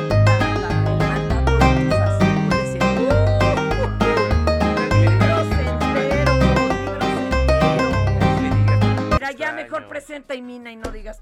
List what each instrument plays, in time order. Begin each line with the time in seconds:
Already playing: steel-string acoustic guitar D#4, five-string banjo G#4 C5
0.10 upright bass G#1, steel-string acoustic guitar G#2, five-string banjo D#5
0.27 five-string banjo C5
0.39 upright bass G1, steel-string acoustic guitar G#3 C4 D#4 G#4, mandolin C4 G#4 D#5 G#5, five-string banjo G#4
0.56 steel-string acoustic guitar D#4 G#4, five-string banjo G#4
0.70 upright bass G#1, steel-string acoustic guitar D#3, five-string banjo G#4
0.86 five-string banjo G#3
1.00 upright bass A#1, steel-string acoustic guitar G#3 C4 D#4 G#4, five-string banjo C4, mandolin C4 G#4 D#5 G#5
1.16 steel-string acoustic guitar D#4 G#4, five-string banjo G#4
1.30 upright bass C2, steel-string acoustic guitar C3, five-string banjo G4
1.47 five-string banjo A#4
1.59 steel-string acoustic guitar D#3 G3 C4 G4, mandolin C4 G4 D#5 G5, five-string banjo C5
1.76 five-string banjo G4
1.90 upright bass G1, steel-string acoustic guitar G2, five-string banjo D#5
2.06 five-string banjo G3
2.20 steel-string acoustic guitar D#3 G3 C4 G4, mandolin C4 G4 D#5 G5, five-string banjo G4
2.36 five-string banjo G4
2.50 upright bass C2, steel-string acoustic guitar C3, five-string banjo C5
2.80 steel-string acoustic guitar D#3 G3 C4 G4, mandolin C4 G4 D#5 G5, five-string banjo C5
2.96 five-string banjo C4, steel-string acoustic guitar C4 G4
3.10 upright bass G1, steel-string acoustic guitar G2, five-string banjo A#4
3.27 five-string banjo G4
3.40 steel-string acoustic guitar D#3 G3 C4 G4, mandolin C4 G4 D#5 G5, five-string banjo C5
3.57 five-string banjo A#4
3.70 upright bass G#1, steel-string acoustic guitar G#2, five-string banjo G#4
4.00 steel-string acoustic guitar G#3 C4 D#4 G#4, mandolin C4 G#4 D#5 G#5, five-string banjo A#4
4.16 steel-string acoustic guitar D#4 G#4, five-string banjo C5
4.31 upright bass D#2, steel-string acoustic guitar D#3, five-string banjo G#4
4.47 five-string banjo D#5
4.60 steel-string acoustic guitar G#3 C4 D#4 G#4, mandolin C4 G#4 D#5 G#5, five-string banjo C4
4.76 steel-string acoustic guitar D#4 G#4, five-string banjo C5
4.91 upright bass G#1, steel-string acoustic guitar G#2, five-string banjo C5
5.07 five-string banjo A#4
5.20 steel-string acoustic guitar G#3 C4 D#4 G#4, mandolin C4 G#4 D#5 G#5, five-string banjo G#4
5.36 steel-string acoustic guitar D#4 G#4, five-string banjo G#4
5.51 upright bass D#2, steel-string acoustic guitar D#3, five-string banjo G#4
5.67 five-string banjo G#3
5.80 steel-string acoustic guitar G#3 C4 D#4 G#4, mandolin C4 G#4 D#5 G#5, five-string banjo C4
5.96 steel-string acoustic guitar D#4 G#4, five-string banjo G#4
6.11 upright bass C2, steel-string acoustic guitar C3, five-string banjo G4
6.26 five-string banjo C5
6.40 steel-string acoustic guitar D#3 G3 C4 G4, mandolin C4 G4 D#5 G5, five-string banjo G4
6.56 steel-string acoustic guitar C4 G4, five-string banjo C5
6.70 upright bass G1, steel-string acoustic guitar G2, five-string banjo G4
6.87 five-string banjo G3
7.01 steel-string acoustic guitar D#3 G3 C4 G4, mandolin C4 G4 D#5 G5, five-string banjo C4
7.16 steel-string acoustic guitar C4 G4, five-string banjo G4
7.31 upright bass C2, steel-string acoustic guitar C3, five-string banjo C5
7.48 five-string banjo D#5
7.60 upright bass D2, steel-string acoustic guitar D#3 G3 C4 G4, mandolin C4 G4 D#5 G5, five-string banjo C5
7.76 steel-string acoustic guitar C4 G4, five-string banjo C5
7.91 upright bass C2, steel-string acoustic guitar G2, five-string banjo C5
8.07 five-string banjo G4
8.20 upright bass A#1, steel-string acoustic guitar D#3 G3 C4 G4, mandolin C4 G4 D#5 G5, five-string banjo C4
8.37 steel-string acoustic guitar C4 G4, five-string banjo G4
8.51 upright bass G#1, steel-string acoustic guitar G#2, five-string banjo C4
8.68 five-string banjo C5
8.81 steel-string acoustic guitar G#3 C4 D#4 G#4, mandolin C4 G#4 D#5 G#5, five-string banjo G#4
8.97 five-string banjo C4, steel-string acoustic guitar D#4 G#4
9.11 upright bass D#2, steel-string acoustic guitar D#3, five-string banjo C5, resonator guitar played with a steel bar D#5